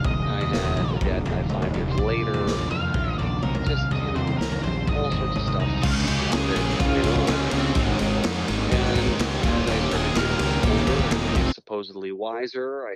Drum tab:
CC |----------------|----------------|----------------|x---------------|
RD |----------------|----------------|----------------|--x-x-x-x-x-x-x-|
SD |----o-----------|----o-----------|----o-----------|----o--o----o---|
T2 |------------oo--|------------oo--|------------oo--|----------------|
FT |o--o-oo-o-o--oo-|o--o-oo-o-o--oo-|o-oo-oo-o-o--oo-|----------------|
BD |o-------o-------|o-------o-----o-|--------o-------|o-------o-oo----|

CC |----------------|----------------|
RD |x-x-x-x-x-x-x-x-|x-x-x-x-x-x-x-x-|
SD |----o----o--o---|----o----o--oo--|
T2 |----------------|----------------|
FT |----------------|----------------|
BD |o-------o-oo--o-|--------o-oo--o-|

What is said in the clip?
I had my dad die five years later. I just, you know, all sorts of stuff, you know, that went on. And as I started to get a little older and I guess supposedly wiser, I